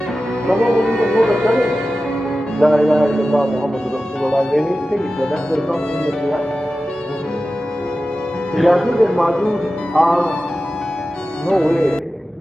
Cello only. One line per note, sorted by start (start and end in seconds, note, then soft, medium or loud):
0.08 0.47 B3 loud
0.45 0.83 G4 loud
0.84 1.25 F#4 loud
1.23 2.06 F4 loud
2.05 2.46 C#4 loud
2.46 3.71 A3 medium
6.13 7.27 A4 medium
7.26 8.34 G#4 medium
8.35 9.46 G#4 medium
9.45 10.49 F#4 medium
10.48 11.99 E4 medium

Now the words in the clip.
Some of them even know the kalima. La ilaha illallah Muhammad Rasulullah. They may say it, but that does not mean that they are Muslims. The Yajud and Majud are no way